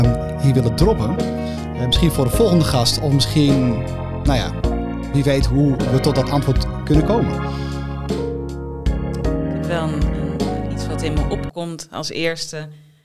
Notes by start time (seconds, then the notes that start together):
Already playing: F#3 A#3
0.03 D#2 D#3 F#3 A#3 D#4 F#4 D#5, kick, closed hi-hat
0.43 closed hi-hat
0.81 kick, closed hi-hat
1.18 A#3 C4 D#4 F#4 D#5, snare, closed hi-hat
1.38 D#4 F#4
1.57 F4 G#4, closed hi-hat
1.75 F#4 A#4
1.95 F#1 A#4 C#5, kick, closed hi-hat
2.14 C5 D#5
2.33 G#1 G#2 G#3 C4 D#4 G#4 C5 D#5, kick, closed hi-hat
2.53 G#4 C5
2.73 F#4 A#4, closed hi-hat
2.92 F4 G#4
3.11 F#4 A#4, closed hi-hat
3.31 F4 G#4
3.47 F1 F3 A3 C4 D#4 F4 G#4 D#5, snare, closed hi-hat
3.55 A4
3.87 closed hi-hat
4.25 A1, kick, closed hi-hat
4.63 A#1 A#2 F3 A#3 C#4 F4 A#4 D#5, kick, closed hi-hat
4.71 F5
5.03 closed hi-hat
5.41 kick, closed hi-hat
5.78 G#1 G#2 F#3 G#3 A#3 C4 D#4 F#4 G#4 C5 C#5, snare, closed hi-hat
5.86 D#5
6.18 closed hi-hat
6.37 C#5
6.56 C2 C5, kick, closed hi-hat
6.94 C#2 C#3 F3 G#3 C#4 F4 G#4 D#5, kick, closed hi-hat
7.02 F5
7.33 closed hi-hat
7.71 closed hi-hat
8.09 C#4 F4 G#4 A4, snare, closed hi-hat
8.18 A#4
8.49 closed hi-hat
8.86 C#2 F3 G#3 C#4, kick, closed hi-hat
9.24 D#2 D#3 F3 G3 A#3 C#4 D#4 G4 A#4 D#5, kick, closed hi-hat
9.63 closed hi-hat
10.01 kick, closed hi-hat
10.39 G#1 G#2 F#3 G#3 A#3 C#4 F#4 G#4 A#4 F5, snare, closed hi-hat
10.47 F#5
10.79 closed hi-hat
11.17 F#1, kick, closed hi-hat